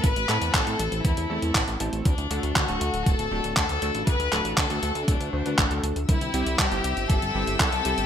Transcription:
<<
  \new Staff \with { instrumentName = "String section" } { \time 4/4 \key d \mixolydian \tempo 4 = 119 r1 | r1 | r1 | <c' e'' g'' e'''>1 | }
  \new Staff \with { instrumentName = "Violin section" } { \time 4/4 \key d \mixolydian b'4 a'4 e'4. r8 | d'4 fis'4 a'4 a'4 | b'4 a'4 d'4. r8 | e'4 g'4 a'4 a'4 | }
  \new Staff \with { instrumentName = "Electric grand piano" } { \time 4/4 \key d \mixolydian r8 <a c' e' a'>8. <a c' e' a'>16 <a c' e' a'>4 <a c' e' a'>8 r8 <a c' e' a'>8 | r8 <a d' fis' a'>8. <a d' fis' a'>16 <a d' fis' a'>4 <a d' fis' a'>8 r8 <a d' fis' a'>8 | r8 <a d' fis' a'>8. <a d' fis' a'>16 <a d' fis' a'>4 <a d' fis' c''>16 <a d' fis' b'>16 r16 <a d' fis' a'>16 <a d' fis' a'>16 r16 | r8 <g c' e' g'>8. <g c' e' g'>16 <g c' e' g'>4 <g c' e' g'>8 r8 <g c' e' g'>8 | }
  \new Staff \with { instrumentName = "Analog synth bass" } { \clef bass \time 4/4 \key d \mixolydian a,,16 a,,16 a,16 e,16 a,,16 a,,16 a,,16 a,,16 e,16 e,16 e,16 e,16 a,,16 a,,16 a,,16 a,,16 | d,16 d,16 d,16 d,16 d,16 d,,16 d,16 d,,16 d,,16 d,,16 d,,16 d,,16 d,16 d,16 d,16 a,,16 | d,16 d,16 d,,16 a,,16 d,16 d,16 d,16 d,16 d,,16 d,16 d,16 d,16 a,,16 d,16 d,16 d,16 | c,16 c,16 c,16 c,16 c,16 g,,16 c,16 g,,16 g,,16 g,,16 g,,16 g,,16 c,16 c,16 c,16 g,,16 | }
  \new DrumStaff \with { instrumentName = "Drums" } \drummode { \time 4/4 <hh bd>16 hh16 <hc hh>16 hh16 <hc hh bd>16 hh16 hh16 hh16 <hh bd>16 hh8 hh16 <hc hh bd>16 hh16 hh16 hh16 | <hh bd>16 hh16 hh16 hh16 <hc hh bd>16 hh16 hh16 hh16 <hh bd>16 hh8 hh16 <hc hh bd>16 hh16 hh16 hh16 | <hh bd>16 hh16 <hc hh>16 hh16 <hc hh bd>16 hh16 hh16 hh16 <hh bd>16 hh8 hh16 <hc hh bd>16 hh16 hh16 hh16 | <hh bd tommh>16 hh16 hh16 hh16 <hc hh bd>16 hh16 hh16 hh16 <hh bd>16 hh8 hh16 <hc hh bd>16 hh16 hh16 hh16 | }
>>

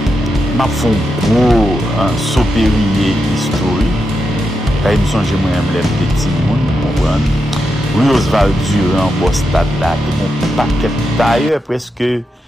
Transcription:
<<
  \new Staff \with { instrumentName = "Tonewheel organ" } { \time 4/4 \key c \dorian \tempo 4 = 104 <d a d'>1~ | <d a d'>1~ | <d a d'>1~ | <d a d'>1~ |
<d a d'>1 | }
  \new Staff \with { instrumentName = "Distorted electric guitar" } { \clef bass \time 4/4 \key c \dorian <d, a, d>2.~ <d, a, d>8 <d, a, d>8 | <d, a, d>2.~ <d, a, d>8 <d, a, d>8 | <d, a, d>2.~ <d, a, d>8 <d, a, d>8 | <d, a, d>2.~ <d, a, d>8 <d, a, d>8 |
<d, a, d>2.~ <d, a, d>8 <d, a, d>8 | }
  \new Staff \with { instrumentName = "Distorted electric guitar" } { \clef bass \time 4/4 \key c \dorian <d, a, d>2 <d, a, d>2 | <d, a, d>2 <d, a, d>2 | <d, a, d>2 <d, a, d>2 | <d, a, d>2 <d, a, d>2 |
<d, a, d>2 <d, a, d>2 | }
  \new Staff \with { instrumentName = "Picked electric bass" } { \clef bass \time 4/4 \key c \dorian f,,4 d,,4 a,,4 bes,,4 | d,,4 a,,4 c,8 bes,,8 a,,4 | f,,4 d,,4 a,,4 bes,,4 | d,,4 a,,4 c,8 bes,,8 a,,4 |
f,,4 d,,4 a,,4 bes,,4 | }
  \new DrumStaff \with { instrumentName = "Drums" } \drummode { \time 4/4 <bd cymr>8 <bd cymr>8 cymr8 cymr8 <cymr sn>8 <bd cymr>8 cymr8 cymr8 | <bd cymr>8 <bd cymr>8 cymr8 cymr8 <cymr sn>8 <bd cymr>8 cymr8 cymr8 | <bd cymr>8 <bd cymr>8 cymr8 cymr8 <cymr sn>8 <bd cymr>16 sn16 tommh8 toml16 tomfh16 | <cymc bd cymr>8 <bd cymr>8 cymr8 cymr8 <cymr sn>8 <bd cymr>16 sn16 cymr8 cymr8 |
<bd cymr>8 <bd cymr>8 cymr8 cymr8 <cymr sn>8 <bd cymr>16 sn16 cymr8 cymr8 | }
>>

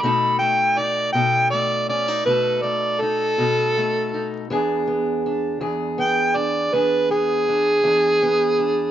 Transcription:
<<
  \new Staff \with { instrumentName = "Harmonica" } { \time 12/8 \key e \mixolydian \tempo 4. = 54 b''8 g''8 d''8 g''8 d''8 d''8 b'8 d''8 a'2 | r2 g''8 d''8 b'8 gis'2~ gis'8 | }
  \new Staff \with { instrumentName = "Steel-string acoustic guitar" } { \time 12/8 \key e \mixolydian << { <a dis' a'>8 a8 dis'8 a'8 a8 cis'16 dis'16 <a dis' a'>8 a8 dis'8 dis'8 a8 dis'8 | <b d' gis'>8 b8 d'8 gis'8 b8 d'8 <b d' gis'>8 b8 d'8 d'8 b8 d'8 | } \\ { b,4. b,4. b,4. b,4. | e,4. e,4. e,4. e,4. | } >> }
>>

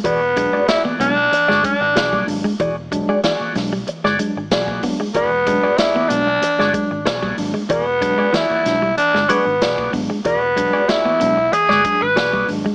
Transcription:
<<
  \new Staff \with { instrumentName = "Clean electric guitar" } { \time 4/4 \key e \mixolydian \tempo 4 = 94 <fis' gis' d''>16 r8 <fis' gis' d''>16 <fis' gis' d''>8 r8. <fis' gis' d''>16 r8 <fis' gis' d''>8 r8 | <fis' gis' d''>16 r8 <fis' gis' d''>16 <fis' gis' d''>8 r8. <fis' gis' d''>16 r8 <fis' gis' d''>8 r8 | <fis' gis' d''>16 r8 <fis' gis' d''>16 <fis' gis' d''>8 r8. <fis' gis' d''>16 r8 <fis' gis' d''>8 r8 | <fis' gis' d''>16 r8 <fis' gis' d''>16 <fis' gis' d''>8 r4 <fis' gis' d''>16 r16 <fis' gis' d''>8 r8 |
<fis' gis' d''>16 r8 <fis' gis' d''>16 <fis' gis' d''>8 r8. <fis' gis' d''>16 r8 <fis' gis' d''>8 r8 | }
  \new Staff \with { instrumentName = "Tenor saxophone" } { \time 4/4 \key e \mixolydian b4 e'8 d'4 d'4 r8 | r1 | b4 e'8 d'4. r4 | b4 e'4 d'8 b4 r8 |
b4 e'4 gis'8. b'8. r8 | }
  \new Staff \with { instrumentName = "Clean electric guitar" } { \clef bass \time 4/4 \key e \mixolydian e16 r16 gis16 r8 b16 b16 r8 gis16 gis16 r8 g16 r16 gis16 | e16 r8 gis16 e16 r8 g16 r16 gis16 gis16 r8. b16 gis16 | e16 r16 gis16 r8 b16 b16 r8 gis16 gis16 r8 g16 r16 gis16 | e16 r8 gis16 e16 r8 g16 r16 gis16 gis16 r8. b16 gis16 |
e16 r16 gis16 r8 b16 b16 r8 gis16 gis16 r8 g16 r16 gis16 | }
  \new Staff \with { instrumentName = "Tine electric piano" } { \clef bass \time 4/4 \key e \mixolydian e16 r16 <fis gis d'>16 <gis d'>16 <gis d'>16 e16 <fis gis d'>16 r16 e16 r16 <fis gis d'>16 <gis d'>16 e16 r16 <fis gis d'>16 <gis d'>16 | e16 r16 <fis gis d'>16 <gis d'>16 <gis d'>16 e16 <fis gis d'>16 r16 e16 r16 <fis gis d'>16 <gis d'>16 e16 r16 <fis gis d'>16 <gis d'>16 | e16 r16 <fis gis d'>16 <gis d'>16 <gis d'>16 e16 <fis gis d'>16 r16 e16 r16 <fis gis d'>16 <gis d'>16 e16 r16 <fis gis d'>16 <gis d'>16 | e16 r16 <fis gis d'>16 <gis d'>16 <gis d'>16 e16 <fis gis d'>16 r16 e16 r16 <fis gis d'>16 <gis d'>16 e16 r16 <fis gis d'>16 <gis d'>16 |
e16 r16 <fis gis d'>16 <gis d'>16 <gis d'>16 e16 <fis gis d'>16 r16 e16 r16 <fis gis d'>16 <gis d'>16 e16 r16 <fis gis d'>16 <gis d'>16 | }
  \new Staff \with { instrumentName = "Fingered electric bass" } { \clef bass \time 4/4 \key e \mixolydian e,,8. r8. b,,8 r16 g,,16 r16 gis,,16 b,,8 gis,,16 r16 | e,,8. r8. b,,8 r16 g,,16 r16 gis,,16 b,,8 r8 | e,,8. r8. b,,8 r16 g,,16 r16 gis,,16 b,,8 gis,,16 r16 | e,,8. r8. b,,8 r16 g,,16 r16 gis,,16 b,,8 gis,,16 r16 |
e,,8. r8. b,,8 r16 g,,16 r16 gis,,16 b,,8 gis,,16 r16 | }
  \new DrumStaff \with { instrumentName = "Drums" } \drummode { \time 4/4 <hh bd>8 <hh bd>8 <hh sn>8 hh8 hh16 sn16 <hh bd>8 <hh sn>16 bd16 hho8 | <hh bd>8 <hh bd>8 <hh sn>8 <hho sn>8 hh16 sn16 hh8 <hh sn>16 bd16 <hho bd>8 | <hh bd>8 <hh bd>8 <hh sn>8 hh8 hh16 sn16 <hh bd>8 <hh sn>16 bd16 hho8 | <hh bd>8 <hh bd>8 <hh sn>8 <hh sn>8 hh16 sn16 hh8 <hh sn>16 bd16 <hho bd>8 |
<hh bd>8 <hh bd>8 <hh sn>8 hh8 hh16 sn16 <hh bd>8 <hh sn>16 bd16 hho8 | }
>>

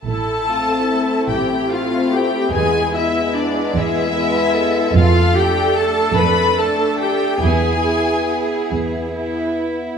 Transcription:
<<
  \new Staff \with { instrumentName = "Violin section" } { \time 6/8 \key a \minor \tempo 4. = 48 a''4. g''8 f''8 g''8 | gis''8 e''8 d''8 e''4. | f''8 g''8 a''8 b''8 a''8 g''8 | gis''4. r4. | }
  \new Staff \with { instrumentName = "Cello section" } { \time 6/8 \key a \minor e'8 f'8 e'2~ | e'4. gis'8 b'8 a'8~ | a'2. | gis'2~ gis'16 r8. | }
  \new Staff \with { instrumentName = "Viola section" } { \time 6/8 \key a \minor a'4. g'8 f'8 g'8 | gis'8 e'8 d'8 e'4. | f'8 g'8 a'8 b'8 a'8 g'8 | gis'4. r4. | }
  \new Staff \with { instrumentName = "Violin section" } { \time 6/8 \key a \minor r8 <a c'>4. <a c'>4 | <gis b>8 <gis b>4. <gis b>4 | r8 <a d'>4. <a d'>4 | <b e'>8 <b e'>4. <b e'>4 | }
  \new Staff \with { instrumentName = "Double bass section" } { \clef bass \time 6/8 \key a \minor a,,4. a,,4. | e,4. e,4. | f,4. f,4. | e,4. e,4. | }
>>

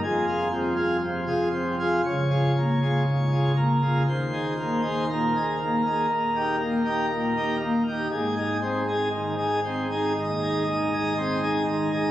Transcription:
<<
  \new Staff \with { instrumentName = "Pipe organ" } { \time 4/4 \key aes \major \tempo 4 = 60 << { aes'2 des''4. bes'8 | c''4 bes'2~ bes'8 r8 | aes'2 ees''2 | } \\ { f,16 <f' aes'>16 c'16 <f' aes'>16 c16 <f' aes'>16 c'16 <f' aes'>16 des,16 <f' aes'>16 bes16 <f' aes'>16 aes,16 <f' aes'>16 bes16 <f' aes'>16 | ees,16 <ees' aes'>16 bes16 <ees' aes'>16 bes,16 <ees' aes'>16 bes16 <ees' aes'>16 ees,16 <ees' g'>16 bes16 <ees' g'>16 bes,16 <ees' g'>16 bes16 <ees' g'>16 | aes,16 <ees' aes'>16 c'16 <ees' aes'>16 ees16 <ees' aes'>16 c'16 <ees' aes'>16 ees,16 <ees' aes'>16 ees16 <ees' aes'>16 c'16 <ees' aes'>16 ees16 <ees' aes'>16 | } >> }
  \new Staff \with { instrumentName = "Pipe organ" } { \clef bass \time 4/4 \key aes \major f,,2 des,,2 | ees,,2 ees,,2 | aes,,2 ees,,2 | }
>>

